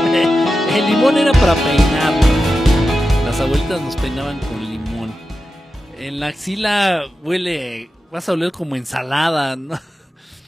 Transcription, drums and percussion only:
1.34 kick, crash
1.45 closed hi-hat
1.56 closed hi-hat
1.67 closed hi-hat
1.78 kick, snare, closed hi-hat
1.90 snare
2.00 closed hi-hat
2.22 kick, closed hi-hat
2.33 closed hi-hat
2.44 closed hi-hat
2.55 closed hi-hat
2.66 kick, snare, closed hi-hat
2.87 closed hi-hat
2.99 closed hi-hat
3.10 kick, closed hi-hat
3.32 closed hi-hat
3.54 kick, snare, closed hi-hat
3.65 snare
3.76 closed hi-hat
3.98 kick, closed hi-hat
4.09 closed hi-hat
4.20 closed hi-hat
4.42 kick, snare, closed hi-hat
4.53 closed hi-hat
4.64 closed hi-hat
4.86 kick, closed hi-hat
4.97 closed hi-hat
5.08 closed hi-hat
5.18 closed hi-hat
5.29 kick, snare, closed hi-hat
5.42 snare
5.52 closed hi-hat
5.74 kick, closed hi-hat
5.85 closed hi-hat
5.96 closed hi-hat
6.07 closed hi-hat
6.18 kick, snare, closed hi-hat
6.39 closed hi-hat
6.50 closed hi-hat
6.61 kick, closed hi-hat
6.84 closed hi-hat
7.06 kick, snare, closed hi-hat
7.29 closed hi-hat
7.50 kick, snare
7.62 snare
7.73 snare
7.84 snare
7.94 kick, snare
8.06 snare
8.17 snare
8.29 snare

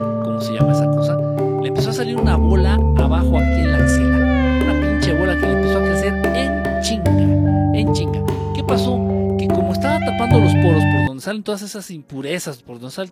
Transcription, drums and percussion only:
0.04 kendang slap
0.41 kendang slap
0.61 kendang low
0.79 kendang slap
1.19 kendang slap
1.39 kendang high
1.58 kendang slap
1.78 kendang high, kendang low
1.98 kendang slap
2.18 kendang high
2.37 kendang slap
2.79 kendang slap
2.99 kendang high, kendang low
3.39 kendang low
3.59 kendang slap
3.79 kendang low
4.00 kendang slap
4.61 kendang high
4.82 kendang slap
5.02 kendang high, kendang low
5.43 kendang high
5.63 kendang slap
6.24 kendang high
6.45 kendang slap
6.65 kendang high, kendang low
6.86 kendang slap
7.06 kendang low
7.26 kendang slap
7.87 kendang low
8.08 kendang slap
8.28 kendang high, kendang low
8.69 kendang high
9.30 kendang slap
9.50 kendang high, kendang low
9.70 kendang slap
9.90 kendang low
10.11 kendang slap
10.31 kendang low
10.51 kendang slap

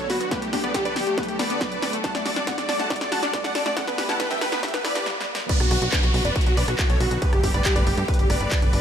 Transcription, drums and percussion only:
0.10 snare, open hi-hat
0.21 closed hi-hat
0.31 kick, snare, closed hi-hat
0.42 closed hi-hat
0.53 kick, snare, open hi-hat
0.64 closed hi-hat
0.74 kick, snare, closed hi-hat
0.85 closed hi-hat
0.96 snare, open hi-hat
1.07 closed hi-hat
1.18 kick, snare, closed hi-hat
1.23 closed hi-hat
1.28 closed hi-hat
1.39 snare, open hi-hat
1.50 closed hi-hat
1.61 kick, snare, closed hi-hat
1.72 closed hi-hat
1.82 snare, open hi-hat
1.93 closed hi-hat
2.04 kick, snare, closed hi-hat
2.15 snare, closed hi-hat
2.26 snare, open hi-hat
2.36 snare, closed hi-hat
2.47 kick, snare, closed hi-hat
2.58 snare, closed hi-hat
2.69 snare, open hi-hat
2.80 snare, closed hi-hat
2.90 kick, snare, closed hi-hat
2.96 closed hi-hat
3.01 snare, closed hi-hat
3.12 snare, open hi-hat
3.23 snare, closed hi-hat
3.33 kick, snare, closed hi-hat
3.44 snare, closed hi-hat
3.55 snare, open hi-hat
3.66 snare, closed hi-hat
3.77 kick, snare, closed hi-hat
3.87 snare, closed hi-hat
3.98 kick, snare, open hi-hat
4.09 snare, closed hi-hat
4.20 kick, snare, closed hi-hat
4.31 snare, closed hi-hat
4.41 snare, open hi-hat
4.52 snare, closed hi-hat
4.63 kick, snare, closed hi-hat
4.68 closed hi-hat
4.74 snare, closed hi-hat
4.85 snare, open hi-hat
4.95 snare, closed hi-hat
5.06 snare
5.21 snare
5.35 snare
5.49 kick, closed hi-hat, ride, crash
5.60 cross-stick, closed hi-hat
5.71 cross-stick, open hi-hat
5.82 closed hi-hat
5.92 kick, clap, closed hi-hat, ride
6.03 closed hi-hat
6.14 open hi-hat
6.25 closed hi-hat
6.36 kick, closed hi-hat, ride
6.41 closed hi-hat
6.46 closed hi-hat
6.57 open hi-hat
6.68 cross-stick, closed hi-hat
6.79 kick, clap, closed hi-hat, ride
6.90 closed hi-hat
7.00 open hi-hat
7.11 closed hi-hat
7.22 kick, closed hi-hat, ride
7.33 cross-stick, closed hi-hat
7.44 kick, open hi-hat
7.54 closed hi-hat
7.65 kick, clap, closed hi-hat, ride
7.76 closed hi-hat
7.87 open hi-hat
7.97 closed hi-hat
8.08 kick, closed hi-hat, ride
8.14 closed hi-hat
8.19 closed hi-hat
8.30 cross-stick, open hi-hat
8.41 closed hi-hat
8.51 kick, clap, closed hi-hat, ride
8.62 closed hi-hat
8.73 open hi-hat

